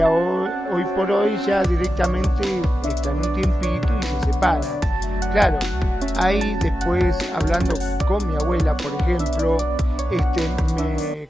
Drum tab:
HH |------------------------------------------------------------------------------------------------|x-----------x-----------x-----------x-----------x-----------------------x---x---x---x-----------|x-----------x-----------x-----------------------x-----------x-----x-----x-----------o-----------|x-----------x-----------x-----------x-----------x-----------------------x---x---x---x-----------|
SD |------------------------------------------------------------------------------------------------|------------------------------------------------o-----------------------------------------------|------------------------------------------------o-----------r-----------------------------------|------------------------------------------------o-----------------------------------------------|
BD |------------------------------------------------------------------------------------------------|o-----------------------------------o-----------------------o-----------------------------------|------------o-----------------------o-----------------------o-----------------------------------|o-----------------------------------o-----------------------o-----------------------------------|

HH |x-----------x-----------x-----------------------x-----------x---x---x---x--x--x--x--o-----------|x-----------x-----------x-----------x-----------x-----------------------x---x---x---x-----------|x-----------x-----------x-----------------------x-----------x-----x-----x-----------o-----------|
SD |------------------------------------------------o-----------r-----------------r-----------------|------------------------------------------------o-----------------------------------------------|------------------------------------------------o-----------r-----------------------------------|
BD |------------o-----------------------o-----------------------o-----------o-----------------------|o-----------------------------------o-----------------------o-----------------------------------|------------o-----------------------o-----------------------o-----------------------------------|